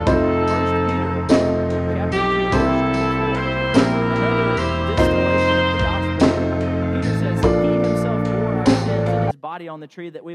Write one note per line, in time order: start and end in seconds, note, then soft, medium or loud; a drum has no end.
0.05 1.25 F1 loud
0.05 0.13 G3 medium
0.05 2.48 C4 medium
0.05 0.96 C4 medium
0.05 2.48 D#4 medium
0.05 0.96 D#4 medium
0.05 0.96 F4 medium
0.05 2.48 A4 medium
0.05 0.96 C5 medium
0.05 kick loud
0.05 ride medium
0.05 tambourine medium
0.10 0.99 A3 medium
0.10 1.68 C4 medium
0.10 1.68 D#4 medium
0.10 1.68 A4 medium
0.47 ride soft
0.47 tambourine medium
0.89 ride soft
1.29 2.07 F1 loud
1.29 2.19 A3 medium
1.29 2.19 C4 medium
1.29 2.19 D#4 medium
1.29 2.19 F4 medium
1.29 2.19 D#5 medium
1.29 snare loud
1.29 ride medium
1.29 tambourine medium
1.70 ride soft
2.11 2.49 B1 medium
2.11 2.50 G4 medium
2.11 ride soft
2.11 tambourine medium
2.51 3.71 C2 loud
2.51 3.71 C3 medium
2.51 4.93 G3 medium
2.51 4.93 A#3 medium
2.51 3.42 A#3 medium
2.51 4.93 C4 medium
2.51 3.42 C4 medium
2.51 2.59 D4 medium
2.51 4.93 E4 soft
2.51 3.72 E4 medium
2.51 3.42 G4 medium
2.51 3.34 A4 medium
2.51 3.42 C5 loud
2.51 kick loud
2.51 ride medium
2.51 tambourine medium
2.59 3.45 E4 medium
2.93 ride soft
2.93 tambourine medium
3.34 3.75 C5 medium
3.34 ride soft
3.74 4.52 A#1 loud
3.74 4.64 A#3 medium
3.74 4.64 C4 medium
3.74 4.64 E4 medium
3.74 4.95 E4 medium
3.74 4.65 G4 medium
3.74 4.95 G4 medium
3.74 4.56 A#4 loud
3.74 4.65 C5 medium
3.74 snare loud
3.74 ride medium
3.74 tambourine loud
4.16 ride soft
4.55 4.94 E1 medium
4.55 4.96 C5 loud
4.55 ride soft
4.55 tambourine medium
4.96 6.16 F1 loud
4.96 6.20 F3 medium
4.96 5.87 A#3 medium
4.96 6.20 C4 medium
4.96 5.87 C4 medium
4.96 6.19 D#4 medium
4.96 5.87 D#4 medium
4.96 6.58 D#4 medium
4.96 5.88 F4 medium
4.96 6.20 A#4 medium
4.96 6.57 C5 loud
4.96 5.88 C5 medium
4.96 kick loud
4.96 ride medium
4.96 tambourine medium
5.38 ride soft
5.38 tambourine medium
5.79 kick medium
5.79 ride soft
6.20 6.98 F1 loud
6.20 7.41 F3 medium
6.20 7.10 A3 medium
6.20 7.10 C4 medium
6.20 7.44 C4 medium
6.20 7.43 D#4 medium
6.20 7.10 D#4 medium
6.20 7.11 F4 medium
6.20 6.27 G4 medium
6.20 7.11 C5 medium
6.20 snare loud
6.20 ride medium
6.20 tambourine loud
6.27 7.41 A4 medium
6.61 6.80 D#5 medium
6.61 ride soft
6.82 7.01 F5 medium
7.02 7.40 A1 medium
7.02 7.41 A5 medium
7.02 ride soft
7.02 tambourine medium
7.42 8.62 A#1 loud
7.42 8.62 A#2 medium
7.42 9.31 F3 medium
7.42 9.31 A#3 medium
7.42 8.33 A#3 medium
7.42 8.33 D4 medium
7.42 9.31 D4 medium
7.42 8.33 F4 loud
7.42 9.31 A4 medium
7.42 8.33 A4 medium
7.42 8.33 D5 loud
7.42 kick loud
7.42 ride medium
7.42 tambourine medium
7.84 ride soft
7.84 tambourine soft
8.25 ride soft
8.65 9.31 A1 medium
8.65 8.85 G4 medium
8.65 8.85 C5 medium
8.65 snare loud
8.65 ride medium
8.65 tambourine loud
8.86 9.06 A4 medium
8.86 9.05 D5 medium
9.06 9.26 C5 medium
9.06 9.26 F5 medium
9.06 ride soft
9.27 9.31 D5 medium
9.27 9.31 G5 medium